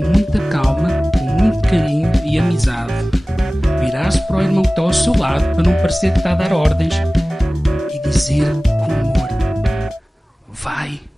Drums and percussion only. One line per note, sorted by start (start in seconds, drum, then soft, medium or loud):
0.04 closed hi-hat soft
0.14 kick loud
0.14 snare loud
0.28 closed hi-hat soft
0.40 open hi-hat medium
0.53 closed hi-hat medium
0.64 kick loud
0.64 closed hi-hat loud
0.78 closed hi-hat soft
0.89 closed hi-hat medium
1.04 closed hi-hat medium
1.14 kick loud
1.14 snare loud
1.28 closed hi-hat medium
1.38 kick loud
1.38 closed hi-hat medium
1.54 closed hi-hat soft
1.64 kick loud
1.64 closed hi-hat medium
1.78 closed hi-hat soft
1.88 closed hi-hat medium
2.04 closed hi-hat soft
2.14 kick loud
2.14 snare loud
2.27 closed hi-hat soft
2.39 open hi-hat medium
2.53 closed hi-hat soft
2.63 kick loud
2.63 snare soft
2.63 closed hi-hat loud
2.77 closed hi-hat medium
2.88 closed hi-hat medium
3.03 closed hi-hat soft
3.13 kick loud
3.13 snare loud
3.27 closed hi-hat medium
3.37 kick loud
3.37 open hi-hat medium
3.52 closed hi-hat soft
3.63 kick loud
3.63 closed hi-hat medium
3.78 closed hi-hat medium
3.88 closed hi-hat medium
4.04 closed hi-hat soft
4.14 kick loud
4.14 snare loud
4.27 closed hi-hat soft
4.40 open hi-hat medium
4.54 closed hi-hat medium
4.64 kick loud
4.64 snare soft
4.64 closed hi-hat loud
4.78 closed hi-hat soft
4.89 closed hi-hat medium
5.04 closed hi-hat soft
5.14 kick loud
5.14 snare loud
5.28 closed hi-hat medium
5.39 kick loud
5.39 closed hi-hat medium
5.54 closed hi-hat soft
5.64 kick loud
5.64 closed hi-hat medium
5.79 closed hi-hat medium
5.89 closed hi-hat medium
6.05 closed hi-hat medium
6.15 kick loud
6.15 snare loud
6.29 closed hi-hat soft
6.42 open hi-hat medium
6.55 closed hi-hat soft
6.65 kick loud
6.65 snare soft
6.65 closed hi-hat medium
6.80 closed hi-hat medium
6.91 closed hi-hat medium
7.05 closed hi-hat soft
7.15 kick loud
7.15 snare loud
7.30 closed hi-hat medium
7.39 kick loud
7.39 closed hi-hat medium
7.55 closed hi-hat medium
7.65 kick loud
7.65 closed hi-hat medium
7.79 closed hi-hat medium
7.89 closed hi-hat medium
8.05 closed hi-hat soft
8.15 kick loud
8.15 snare loud
8.29 closed hi-hat soft
8.41 open hi-hat medium
8.54 closed hi-hat medium
8.64 kick loud
8.64 snare soft
8.64 closed hi-hat medium
8.79 closed hi-hat medium
8.89 closed hi-hat medium
9.04 closed hi-hat soft
9.15 kick loud
9.15 snare loud
9.30 closed hi-hat medium
9.40 kick medium
9.40 closed hi-hat medium
9.56 closed hi-hat soft
9.66 kick loud
9.66 closed hi-hat medium
9.81 closed hi-hat medium
9.91 closed hi-hat medium